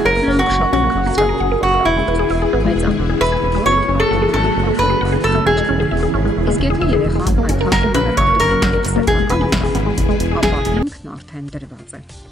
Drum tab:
HH |--------|--------|--------|--------|
SD |--------|--------|--------|--------|
BD |--------|--------|--------|--------|

HH |xxxxxxxx|xxxxxxxx|
SD |--o---o-|--o---o-|
BD |o-o-o-o-|o-o-o-o-|